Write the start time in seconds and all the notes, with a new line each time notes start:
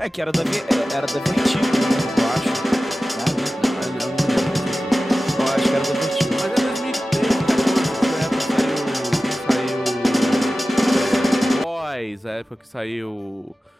0.34 E4 G4 B4 D5, kick, closed hi-hat
0.45 snare
0.53 closed hi-hat
0.71 snare, closed hi-hat
0.90 closed hi-hat
1.08 closed hi-hat
1.26 kick, closed hi-hat
1.36 snare
1.45 snare, closed hi-hat
1.54 kick
1.62 snare, closed hi-hat
1.73 snare, closed hi-hat
1.81 snare, closed hi-hat
1.90 snare, closed hi-hat
1.99 kick, closed hi-hat
2.09 closed hi-hat
2.17 snare, open hi-hat
2.36 kick, closed hi-hat
2.46 snare
2.55 closed hi-hat
2.64 snare
2.72 snare, closed hi-hat
2.82 snare
2.91 closed hi-hat
3.01 snare
3.10 closed hi-hat
3.19 closed hi-hat
3.26 F#3 D4 F#4 A4 C#5, kick, closed hi-hat
3.37 snare
3.46 closed hi-hat
3.64 snare, closed hi-hat
3.82 closed hi-hat
4.00 closed hi-hat
4.18 kick, closed hi-hat
4.28 snare
4.37 snare, closed hi-hat
4.47 kick
4.55 kick, closed hi-hat
4.66 snare
4.73 closed hi-hat
4.92 snare, closed hi-hat
5.10 snare, open hi-hat
5.28 kick, closed hi-hat
5.39 snare
5.46 closed hi-hat
5.57 snare
5.65 snare, closed hi-hat
5.75 snare
5.84 closed hi-hat
5.94 snare
6.01 closed hi-hat
6.11 closed hi-hat
6.20 E4 G4 A4, kick, closed hi-hat
6.31 snare
6.38 closed hi-hat
6.56 snare, closed hi-hat
6.75 closed hi-hat
6.94 closed hi-hat
7.12 kick, closed hi-hat
7.22 snare
7.30 snare, closed hi-hat
7.40 kick
7.48 snare, closed hi-hat
7.58 snare, closed hi-hat
7.66 snare, closed hi-hat
7.76 snare, closed hi-hat
7.84 kick, closed hi-hat
7.94 closed hi-hat
8.02 snare, open hi-hat
8.21 kick, closed hi-hat
8.31 snare
8.40 closed hi-hat
8.49 snare
8.58 snare, closed hi-hat
8.68 snare
8.76 closed hi-hat
8.86 snare
8.95 closed hi-hat
9.04 closed hi-hat
9.13 F#4 B4 D5, kick, closed hi-hat
9.23 snare
9.31 closed hi-hat
9.49 snare, closed hi-hat
9.68 closed hi-hat
9.86 closed hi-hat
10.05 snare, closed hi-hat
10.14 snare, closed hi-hat
10.22 snare, closed hi-hat
10.32 snare, closed hi-hat
10.41 snare, closed hi-hat
10.59 closed hi-hat
10.69 snare
10.77 snare, closed hi-hat
10.82 snare, closed hi-hat
10.87 snare, closed hi-hat
10.92 snare, closed hi-hat, open hi-hat
10.95 snare
11.13 snare, closed hi-hat
11.24 snare, closed hi-hat
11.32 snare, closed hi-hat
11.41 snare, closed hi-hat
11.50 snare, closed hi-hat
11.60 snare